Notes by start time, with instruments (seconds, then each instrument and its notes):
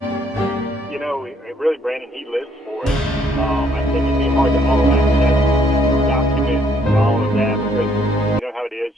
Already playing: cello section G2, grand piano C4 C5, violin section D5
0.11 cello section G2, viola section A#3, violin section G4
0.35 double bass section G1, cello section G2, viola section A#3, violin section G4
2.86 double bass section C#2, cello section C#3, trombone section E3 G#3, viola section G#3, french horn section C#4 D#5, violin section E4 D#5, concert bass drum, crash
3.36 cello section C#4
3.86 cello section C#3
4.35 cello section C#3, grand piano D#5
4.86 cello section C#3
5.36 cello section C#4
5.86 cello section C#4
6.37 cello section C#3
6.86 double bass section G#1, timpani G#2, cello section G#2, trombone section D#3 G#3, viola section G#3, french horn section C4 G#4, violin section D#4 C5, grand piano C5
7.36 cello section G#3
7.87 cello section G#2